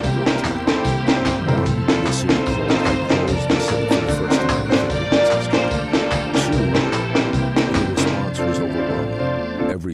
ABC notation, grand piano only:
X:1
M:4/4
L:1/16
Q:"Swing" 1/4=148
K:F
V:1 name="Grand piano"
z2 [CEGB] [CEGB] z2 [CEGA] [CEGA] z2 [CEGB] [CEGc] z2 [CEGB] [CEGA] | z2 [CEFA] [CEFA] z2 [CEFA] [CEFA] z2 [C_EFA] [CEFA] z2 [CEFG] [CEFA] | z2 [B,DFA] [B,DFB] z2 [B,DFG] [B,DFA] z2 [CD^FB] [CDFc] z2 [CDFc] [CDFA] | z2 [B,DFG] [B,DFB] z2 [B,DFG] [B,DFB] z2 [B,DFA] [B,DFG] z2 [B,DFG] [B,DFG] |
z2 [B,CEG] [B,CEA] z2 [B,CEG] [B,CEG] z2 [B,CEA] [B,CEG] z2 [B,CEG] [B,CEG] | z2 [CDFA] [CDFA] z2 [CDFc] [CDFA] z2 [CDFc] z3 [CDFA] z |]
V:2 name="Grand piano" clef=bass
C,6 z8 z2 | z8 A,,6 z2 | z8 D,6 z2 | G,,6 z8 z2 |
C,6 z8 z2 | z16 |]